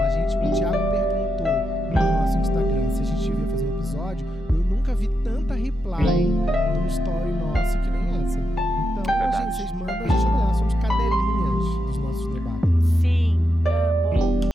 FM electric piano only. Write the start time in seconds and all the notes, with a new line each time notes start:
Already playing: E3 G3 B3 D4 G4
0.41 E3 G3 B3 D4
0.46 F#4
0.52 G4
1.91 E3 G3
1.96 A3 C4
2.01 G4
5.98 D3 F3
6.03 A3 C4
6.07 F4
10.05 E3 G3
10.10 A3 C4
10.14 G4
14.12 E3 G3
14.16 B3 D4
14.21 G4